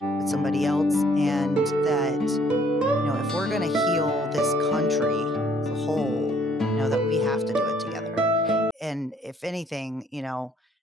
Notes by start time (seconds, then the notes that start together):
Already playing: G2 G3 D4 G4
0.31 D3
0.63 D4
0.94 G3
1.26 B4
1.56 D3 F#4 A4
1.89 F#4
2.20 A3 F#4
2.50 B4
2.81 A2 D5
3.14 C4
3.29 D4
3.46 A3
3.75 F#4 E5
4.08 D3 F#4
4.38 A4 D5
4.71 A3 F#4
5.02 D5
5.34 A2
5.66 D4
5.97 A3
6.29 F#4
6.59 A2 A3 E4 A4
6.92 A4 B4
7.23 A3 A4
7.55 D5
7.87 E3
8.17 E4 E5
8.49 A3 E5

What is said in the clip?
with somebody else. And that, you know, if we're going to heal this country as a whole, you know, that we have to do it together. And if anything, you know,